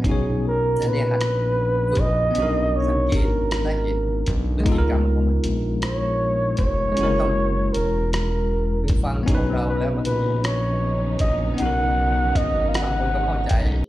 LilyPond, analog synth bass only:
\new Staff \with { instrumentName = "Analog synth bass" } { \clef bass \time 6/8 \key b \major \tempo 4. = 52 b,,4 ais,,4. ais,,8 | b,,4 gis,,4. b,,8 | cis,4 ais,,4. eis,,8 | fis,,4 e,,4. ais,,8 |
b,,4 ais,,4. ais,,8 | b,,4 gis,,4. b,,8 | }